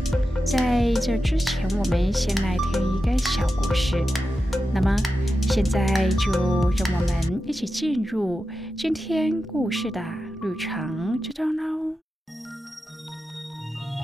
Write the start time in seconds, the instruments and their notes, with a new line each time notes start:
Already playing: detuned saw bass D1, ambient pad E4 D5
0.06 closed hi-hat
0.13 detuned saw bass E1, ambient pad B3 G4, kick, low woodblock
0.36 low woodblock
0.51 closed hi-hat
0.58 finger snap
0.80 kick
0.96 closed hi-hat, low woodblock
1.25 kick
1.40 closed hi-hat
1.47 finger snap
1.70 closed hi-hat
1.85 closed hi-hat
1.92 kick, low woodblock
2.15 low woodblock
2.29 closed hi-hat
2.37 finger snap
2.59 synth bell D6
2.74 closed hi-hat, low woodblock
3.04 kick
3.18 closed hi-hat
3.26 synth bell D6, finger snap
3.41 kick, low woodblock
3.49 closed hi-hat
3.63 closed hi-hat
3.70 detuned saw bass C2, ambient pad A3 C5, kick, low woodblock
3.93 low woodblock
4.08 closed hi-hat
4.16 finger snap
4.38 kick
4.53 closed hi-hat, low woodblock
4.83 kick
4.98 closed hi-hat
5.05 finger snap
5.28 closed hi-hat
5.43 closed hi-hat
5.50 ambient pad B4, kick, low woodblock
5.65 closed hi-hat
5.73 low woodblock
5.88 closed hi-hat
5.95 finger snap
6.11 closed hi-hat
6.18 synth bell D6, kick
6.33 closed hi-hat, low woodblock
6.63 kick
6.78 closed hi-hat
6.85 finger snap
7.00 kick, low woodblock
7.08 closed hi-hat
7.22 closed hi-hat
7.29 ambient pad A3 F4 G4 B4
9.75 synth bell D6
10.41 synth bell D6
10.87 ambient pad C4 E4 D5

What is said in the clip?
在这之前，我们先来听一个小故事。那么，现在就让我们一起进入今天故事的旅程之中喽。